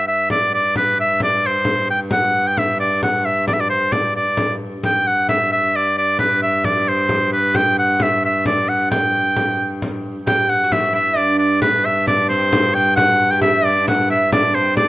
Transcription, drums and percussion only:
0.30 frame drum
0.76 frame drum
0.98 frame drum
1.20 frame drum
1.65 frame drum
2.11 frame drum
2.34 frame drum
2.57 frame drum
3.03 frame drum
3.48 frame drum
3.92 frame drum
4.37 frame drum
4.83 frame drum
5.06 frame drum
5.29 frame drum
6.19 frame drum
6.42 frame drum
6.64 frame drum
7.09 frame drum
7.55 frame drum
7.77 frame drum
8.00 frame drum
8.46 frame drum
8.92 frame drum
9.36 frame drum
9.60 frame drum
9.82 frame drum
10.27 frame drum
10.49 frame drum
10.72 frame drum
11.62 frame drum
11.85 frame drum
12.07 frame drum
12.53 frame drum
12.97 frame drum
13.20 frame drum
13.41 frame drum
13.88 frame drum
14.32 frame drum
14.55 frame drum
14.77 frame drum

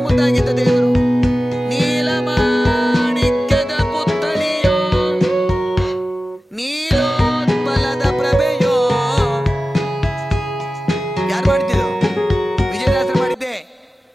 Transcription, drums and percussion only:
0.09 kick, shaker
0.38 kick, shaker
0.67 snare, shaker
0.95 kick, shaker
1.23 kick, shaker
1.52 shaker
1.79 snare, shaker
2.09 shaker
2.37 kick, shaker
2.65 kick, shaker
2.94 snare, shaker
3.22 kick, shaker
3.50 kick, shaker
3.79 kick, shaker
4.07 snare, shaker
4.36 shaker
4.64 kick, shaker
4.92 kick, shaker
5.21 snare, shaker
5.49 kick, shaker
5.77 kick, crash
6.91 kick, crash
7.19 kick, shaker
7.48 snare, shaker
7.76 kick, shaker
7.90 shaker
8.04 kick, shaker
8.33 kick, shaker
8.60 snare, shaker
8.89 shaker
9.18 kick, shaker
9.46 kick, shaker
9.75 snare, shaker
10.03 kick, shaker
10.18 shaker
10.31 kick, shaker
10.61 shaker
10.74 shaker
10.88 snare, shaker
11.17 snare, shaker
11.45 kick, shaker
11.73 kick, shaker
12.03 snare, shaker
12.30 kick, shaker
12.58 kick, shaker
12.87 kick, shaker
13.02 shaker
13.15 snare, shaker

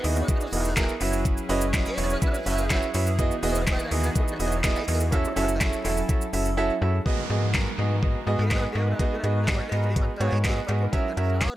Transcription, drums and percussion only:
0.04 open hi-hat, shaker
0.16 shaker
0.28 kick, closed hi-hat, shaker
0.41 shaker
0.53 open hi-hat, shaker
0.65 shaker
0.77 kick, snare, clap, closed hi-hat, shaker
0.89 shaker
1.01 open hi-hat, shaker
1.13 shaker
1.25 kick, closed hi-hat, shaker
1.38 shaker
1.49 open hi-hat, shaker
1.61 shaker
1.74 kick, snare, clap, closed hi-hat, shaker
1.86 shaker
1.98 open hi-hat, shaker
2.10 shaker
2.22 kick, closed hi-hat, shaker
2.34 shaker
2.46 open hi-hat, shaker
2.58 shaker
2.70 kick, snare, clap, closed hi-hat, shaker
2.82 shaker
2.94 open hi-hat, shaker
3.07 shaker
3.19 kick, closed hi-hat, shaker
3.31 shaker
3.43 open hi-hat, shaker
3.55 shaker
3.67 kick, snare, clap, closed hi-hat, shaker
3.79 shaker
3.91 open hi-hat, shaker
4.04 shaker
4.16 kick, closed hi-hat, shaker
4.28 shaker
4.40 open hi-hat, shaker
4.52 shaker
4.64 kick, snare, clap, closed hi-hat, shaker
4.76 shaker
4.88 open hi-hat, shaker
5.00 shaker
5.12 kick, closed hi-hat, shaker
5.25 shaker
5.37 open hi-hat, shaker
5.48 shaker
5.61 kick, snare, clap, closed hi-hat, shaker
5.73 shaker
5.85 open hi-hat, shaker
5.97 shaker
6.09 kick, closed hi-hat, shaker
6.21 shaker
6.33 open hi-hat, shaker
6.45 shaker
7.06 kick
7.54 kick, snare, clap
8.03 kick
8.51 kick, snare, clap
8.99 kick, closed hi-hat
9.24 closed hi-hat
9.48 kick, snare, clap, closed hi-hat
9.72 closed hi-hat
9.96 kick, closed hi-hat
10.21 closed hi-hat
10.44 kick, snare, clap, closed hi-hat
10.69 closed hi-hat
10.93 kick, closed hi-hat
11.17 closed hi-hat
11.41 kick, snare, clap, closed hi-hat

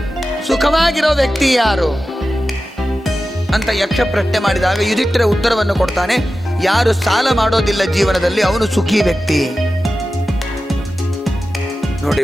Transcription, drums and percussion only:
0.23 finger snap
1.36 finger snap
2.49 finger snap
3.06 kick, crash
3.49 kick
3.62 finger snap
3.91 kick
4.47 kick
4.76 finger snap
5.32 kick
5.75 kick
5.89 finger snap
6.17 kick
7.02 finger snap
7.30 kick
7.59 kick
8.02 kick
8.15 finger snap
8.44 kick
9.00 kick
9.29 finger snap
9.85 kick, closed hi-hat
10.00 closed hi-hat
10.13 closed hi-hat
10.28 kick, closed hi-hat
10.42 finger snap, closed hi-hat
10.57 closed hi-hat
10.70 kick, closed hi-hat
10.85 closed hi-hat
10.98 closed hi-hat
11.13 closed hi-hat
11.26 kick, closed hi-hat
11.42 closed hi-hat
11.55 finger snap, closed hi-hat
11.70 closed hi-hat
11.83 kick, closed hi-hat
11.98 closed hi-hat
12.11 kick, closed hi-hat

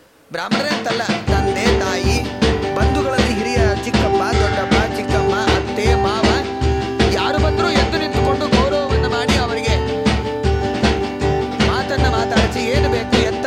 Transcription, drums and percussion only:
0.51 snare
0.70 snare
0.89 snare
1.08 snare
1.27 kick, snare
1.47 snare
1.56 snare
1.65 kick, snare, hi-hat pedal
1.85 snare
2.04 kick, snare
2.23 snare
2.42 kick, snare, hi-hat pedal
2.61 snare
2.80 kick, snare
2.99 snare
3.18 kick, snare, hi-hat pedal
3.37 snare
3.56 kick, snare
3.75 snare
3.93 kick, snare, hi-hat pedal
4.13 snare
4.32 kick, snare, crash
4.52 snare
4.71 kick, snare, hi-hat pedal
4.90 snare
5.09 kick, snare
5.28 snare
5.47 kick, snare, hi-hat pedal
5.66 snare
5.85 kick, snare
6.04 snare
6.14 snare
6.23 kick, snare, hi-hat pedal
6.43 snare
6.61 kick, snare
6.80 snare
6.99 kick, snare, hi-hat pedal
7.18 snare
7.37 kick, snare
7.56 snare
7.66 snare
7.75 kick, snare, hi-hat pedal
7.95 snare
8.14 kick, snare
8.33 snare
8.43 snare
8.52 kick, snare, hi-hat pedal
8.72 snare
8.90 kick, snare
9.10 snare
9.28 kick, snare, hi-hat pedal
9.48 snare
9.67 kick, snare
9.86 snare
10.06 kick, snare, hi-hat pedal
10.25 snare
10.44 kick, snare
10.63 snare
10.73 snare
10.83 kick, snare, hi-hat pedal
11.02 snare
11.21 kick, snare
11.41 snare
11.51 snare
11.60 kick, snare, hi-hat pedal
11.79 snare
11.97 kick, snare
12.17 snare
12.36 kick, snare, hi-hat pedal
12.55 snare
12.74 kick, snare
12.93 snare
13.12 kick, snare, hi-hat pedal
13.31 snare

